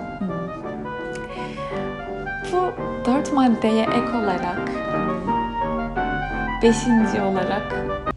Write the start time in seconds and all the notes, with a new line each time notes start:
Already playing: F5
0.21 D#5
0.27 C2 C3 D#3 G3 C4 G4 D5
0.47 B1 D#5
0.54 C2
0.59 C#2 D2 D3
0.63 D2 F#3 A3 F#4 D5
0.85 B4
0.98 A1 A2 D3 F#3 A3 F#4
1.29 C#5
1.34 D2 D3 F#3 A3 F#4 B4
1.57 C#5
1.70 G1 G2 D3 G3 B3 G4 D5
1.99 F5
2.05 D2 D3 G3 B3 G4
2.26 G5
2.41 G1 G2 D3 G3 B3 G4
2.62 B4
2.76 C2 C3 D#3 A#3 C4 G4 C5
3.14 G1 G2 D#3 A#3 C4 G4
3.49 C2 C3 D#3 A#3 C4 G4 C5
3.68 D5
3.85 C2 C3 D#3 A#3 C4 D#4 G4 D#5
4.12 F5
4.21 G1 G2 D#3 A#3 C4 D#4 G4
4.39 G5
4.56 C2 C3 D#3 A#3 C4 D#4 G4 F5
4.75 D#5
4.79 C2 C#2
4.83 C#2
4.88 D2 D#2 G3 C#4 D#4
4.93 D#2 D#3 A#3 C#4 G4
5.08 C#5
5.27 A#1 A#2 D#3 G3 A#3 C#4 D#4 G4 A#4
5.61 D#2 D#3 G3 A#3 C#4 D#4 G4 C#5
5.78 F5
5.96 D2 D3 A3 C4 D4 F#4 F#5
6.22 G5
6.29 A1 A2 D3 A3 C4 D4 F#4
6.48 B5
6.65 D2 D3 A3 C4 D4 F#4 A5
6.84 G5
6.90 A5
6.97 G1 G2 D3 G3 B3 G4 G5
7.02 G1 B3 D4 G4
7.19 F5
7.35 D2 D3 G3 B3 D4 G4 D5
7.70 G1 G2 D3 G3 B3 D4 G4 B4
7.89 D5
8.06 C2 C3 D#3 C4 D4 D#4 G4 C5 D#5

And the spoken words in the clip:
Hmm. Bu dört maddeye ek olarak hmm, beşinci olarak